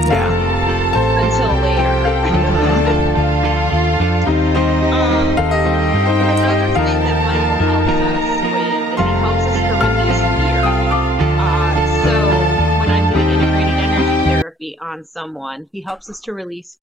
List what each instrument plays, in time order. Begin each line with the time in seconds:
Already playing: upright piano F3 A#3 D#4, clean electric guitar A#3 F4 A#4
0.10 fingered electric bass F1, clean electric guitar F3 C4 G4 A4, upright piano G3 A3 F4 A4 F5, violin section A4 A5
0.39 clean electric guitar C4 G4 A4
0.67 clean electric guitar F3 C4 G4 A4
0.93 fingered electric bass A1, clean electric guitar G4 A4, upright piano C5 A5
0.97 clean electric guitar C4
1.22 clean electric guitar F3 C4 G4 A4
1.50 fingered electric bass C2, clean electric guitar C4 G4 A4, violin section G4 G5
1.77 clean electric guitar F3 C4 G4 A4, upright piano C5 G5
2.05 clean electric guitar C4 G4 A4, upright piano A4 F5
2.32 fingered electric bass D2, clean electric guitar D3 F3 D4 F4 A4, violin section A4 A5
2.60 upright piano F3 A3 D4, clean electric guitar D4 F4 A4
2.88 clean electric guitar F3 D4 F4 A4
3.15 fingered electric bass D2, clean electric guitar D4 F4 A4, violin section F4 F5
3.43 clean electric guitar D3 F3 D4 F4 A4
3.71 fingered electric bass D#2, clean electric guitar D4 F4 A4
3.99 fingered electric bass F2, clean electric guitar F3 D4 F4 A4
4.26 fingered electric bass D#2, upright piano G3 C4 D#4, clean electric guitar C4 D#4 G4, violin section D#4 D#5
4.55 clean electric guitar D#3 G3 C4 D#4 G4, upright piano D#4 C5
4.82 clean electric guitar C4 D#4 G4
5.10 clean electric guitar G3 C4 D#4 G4
5.37 fingered electric bass D#2, clean electric guitar C4 D#4 G4, upright piano A4 F5
5.51 upright piano G4 D#5
5.65 clean electric guitar D#3 G3 C4 D#4 G4, violin section G4 G5
5.93 fingered electric bass G2, clean electric guitar C4 D#4 G4
6.06 upright piano D#4 C5
6.20 clean electric guitar G3 C4 D#4 G4, upright piano D#4 C5
6.48 clean electric guitar C4 D#4 G4, upright piano G4 D#5
6.75 fingered electric bass D#2, clean electric guitar D#3 F3 A#3 D#4 A#4, upright piano F3 A#3 D#4 A#4 F5, violin section A4 A5
7.04 clean electric guitar A#3 D#4 A#4
7.32 clean electric guitar F3 A#3 D#4 A#4
7.59 fingered electric bass F2, upright piano F3 A#3 D#4, clean electric guitar A#3 D#4 A#4
7.87 clean electric guitar D#3 F3 A#3 D#4 A#4, violin section A#4 A#5
8.14 clean electric guitar A#3 D#4 A#4
8.42 clean electric guitar F3 A#3 D#4 A#4
8.70 clean electric guitar A#3 D#4 A#4
8.97 fingered electric bass F1, clean electric guitar F3 G3 C4 F4 A4, upright piano G3 A3 F4 F5 C6, violin section F4 F5
9.26 clean electric guitar C4 F4 A4
9.53 clean electric guitar G3 C4 F4 A4
9.81 fingered electric bass A1, upright piano G3 A3 F4 A5 F6, clean electric guitar C4 F4 A4
10.09 clean electric guitar F3 G3 C4 F4 A4
10.36 fingered electric bass C2, clean electric guitar C4 F4 A4
10.63 clean electric guitar G3 C4 F4 A4, upright piano G5 D#6
10.91 clean electric guitar C4 F4 A4, upright piano F5 D6
11.19 fingered electric bass D2, clean electric guitar D3 F3 D4 F4 A4, violin section A4 A5
11.47 clean electric guitar D4 F4 A4
11.75 clean electric guitar F3 D4 F4 A4
12.02 fingered electric bass D2, upright piano F3 A3 D4, clean electric guitar D4 F4 A4
12.30 clean electric guitar D3 F3 D4 F4 A4
12.59 fingered electric bass D#2, clean electric guitar D4 F4 A4
12.86 fingered electric bass F2, clean electric guitar F3 D4 F4 A4
13.14 fingered electric bass D#2, upright piano G3 C4 D#4, clean electric guitar C4 D#4 G4, violin section G4 G5
13.41 clean electric guitar D#3 G3 C4 D#4 G4
13.69 clean electric guitar C4 D#4 G4
13.97 upright piano G3 C4 D#4, clean electric guitar G3 C4 D#4 G4
14.25 fingered electric bass D#2, clean electric guitar C4 D#4 G4